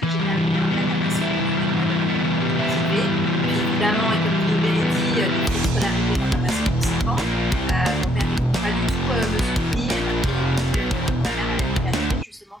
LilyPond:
<<
  \new Staff \with { instrumentName = "Distorted electric guitar" } { \clef bass \time 4/4 \key e \minor \tempo 4 = 176 e8 g8 e8 g8 b8 e8 g8 e'8 | e8 g8 e8 g8 b8 e8 g8 e'8 | e8 g8 e8 g8 b8 e8 g8 e'8 | e8 g8 e8 g8 b8 e8 g8 e'8 |
<e, b, e>8 <e, b,>8 <ais, eis ais>4 <c g c'>8 <e, b,>8 <d a d'>8 <e, b,>8 | <e, b, e>8 <e, b,>8 <ais, eis ais>4 <c g c'>8 <e, b,>8 <d a d'>8 <e, b,>8 | <e, b, e>8 <e, b,>8 <ais, eis ais>4 <f, c f>4. <b, fis b>8 | <e, b, e>8 <e, b,>8 <ais, eis ais>4 <f, c f>4. <b, fis b>8 |
<e, b, e>8 <e, b,>8 <ais, eis ais>4 <c g c'>8 <e, b,>8 <d a d'>8 <e, b,>8 | }
  \new Staff \with { instrumentName = "Picked electric bass" } { \clef bass \time 4/4 \key e \minor r1 | r1 | r1 | r1 |
e,,8 e,,8 ais,,4 c,8 e,,8 d,8 e,,8 | e,,8 e,,8 ais,,4 c,8 e,,8 d,8 e,,8 | e,,8 e,,8 ais,,4 f,,4. b,,8 | e,,8 e,,8 ais,,4 f,,4. b,,8 |
e,,8 e,,8 ais,,4 c,8 e,,8 d,8 e,,8 | }
  \new DrumStaff \with { instrumentName = "Drums" } \drummode { \time 4/4 r4 r4 r4 r4 | r4 r4 r4 r4 | r4 r4 r4 r4 | r4 r4 r4 r4 |
<cymc bd>8 bd8 <cymc sn>4 <cymc bd>8 bd8 <cymc sn>8 bd8 | <cymc bd>8 bd8 <cymc sn>4 <cymc bd>8 bd8 <cymc sn>8 bd8 | <cymc bd>8 bd8 <cymc sn>4 <cymc bd>4 <cymc sn>8 bd8 | <cymc bd>8 bd8 <cymc sn>4 <cymc bd>4 <cymc sn>8 bd8 |
<cymc bd>8 bd8 <cymc sn>4 <cymc bd>8 bd8 <cymc sn>8 bd8 | }
>>